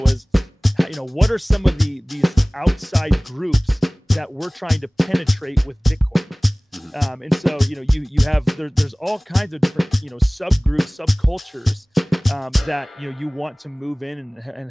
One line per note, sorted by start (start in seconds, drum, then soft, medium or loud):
0.06 kick medium
0.06 closed hi-hat medium
0.06 shekere medium
0.34 kick medium
0.34 snare medium
0.34 closed hi-hat medium
0.34 shekere soft
0.64 closed hi-hat medium
0.64 shekere medium
0.79 snare medium
0.93 closed hi-hat medium
0.93 shekere soft
1.08 closed hi-hat soft
1.21 kick medium
1.21 snare soft
1.21 closed hi-hat medium
1.21 shekere medium
1.50 kick medium
1.50 snare soft
1.50 closed hi-hat medium
1.50 shekere soft
1.65 kick medium
1.65 snare medium
1.65 closed hi-hat soft
1.80 closed hi-hat medium
1.80 shekere loud
2.09 open hi-hat medium
2.09 shekere soft
2.24 snare medium
2.37 kick medium
2.37 snare soft
2.37 closed hi-hat medium
2.37 shekere medium
2.67 kick medium
2.67 snare medium
2.67 closed hi-hat medium
2.67 shekere soft
2.82 snare soft
2.82 closed hi-hat soft
2.95 closed hi-hat medium
2.95 shekere medium
3.11 kick medium
3.11 snare medium
3.11 closed hi-hat soft
3.25 closed hi-hat medium
3.25 shekere soft
3.54 kick medium
3.54 closed hi-hat medium
3.54 shekere medium
3.69 kick medium
3.69 snare soft
3.69 closed hi-hat soft
3.82 snare medium
3.82 closed hi-hat medium
3.82 shekere soft
4.10 snare soft
4.10 closed hi-hat medium
4.10 shekere medium
4.40 open hi-hat medium
4.40 shekere soft
4.56 closed hi-hat soft
4.69 closed hi-hat medium
4.69 shekere medium
4.99 snare medium
4.99 closed hi-hat medium
4.99 shekere soft
5.14 snare medium
5.27 closed hi-hat medium
5.27 shekere medium
5.43 closed hi-hat soft
5.57 kick medium
5.57 snare soft
5.57 closed hi-hat medium
5.57 shekere soft
5.85 kick medium
5.85 closed hi-hat medium
5.85 shekere medium
6.01 kick medium
6.15 snare medium
6.15 closed hi-hat soft
6.15 shekere soft
6.31 snare soft
6.43 closed hi-hat medium
6.43 shekere medium
6.73 open hi-hat medium
6.73 shekere soft
7.02 closed hi-hat medium
7.02 shekere medium
7.31 snare medium
7.31 closed hi-hat soft
7.31 shekere soft
7.45 snare medium
7.45 closed hi-hat soft
7.59 closed hi-hat medium
7.59 shekere medium
7.75 closed hi-hat soft
7.88 kick medium
7.88 closed hi-hat medium
7.88 shekere soft
8.05 closed hi-hat soft
8.17 kick medium
8.17 closed hi-hat medium
8.17 shekere medium
8.32 kick medium
8.32 closed hi-hat soft
8.47 snare medium
8.47 closed hi-hat medium
8.47 shekere soft
8.77 closed hi-hat medium
8.77 shekere loud
9.06 open hi-hat medium
9.06 shekere soft
9.21 closed hi-hat soft
9.34 closed hi-hat medium
9.34 shekere medium
9.63 snare medium
9.63 closed hi-hat medium
9.63 shekere soft
9.79 snare medium
9.91 closed hi-hat medium
9.91 shekere medium
10.08 closed hi-hat soft
10.21 kick medium
10.21 closed hi-hat medium
10.21 shekere soft
10.50 kick medium
10.50 closed hi-hat medium
10.50 shekere medium
10.66 kick medium
10.78 snare medium
10.78 closed hi-hat medium
10.78 shekere soft
11.07 closed hi-hat medium
11.07 shekere medium
11.24 kick medium
11.37 open hi-hat medium
11.37 shekere soft
11.66 closed hi-hat medium
11.66 shekere medium
11.96 snare medium
11.96 closed hi-hat medium
11.96 shekere soft
12.12 snare medium
12.12 closed hi-hat soft
12.25 closed hi-hat medium
12.25 shekere medium
12.42 closed hi-hat soft
12.54 kick medium
12.54 crash medium
12.54 shekere loud